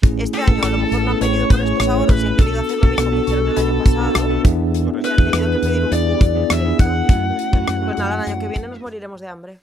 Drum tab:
HH |x-x-x-x-x-x-x-x-|x-x-x-x-x-x-x-x-|x-x-x-x-x-x-x-x-|x-x-x-x-x-x-----|
SD |----r-------r---|----r-------r---|----r-------r---|----r-------o---|
T2 |----------------|----------------|----------------|--------------o-|
FT |----------------|----------------|----------------|---------------o|
BD |o--o------o---o-|o--o------o---o-|---o------o---o-|o--o------o-----|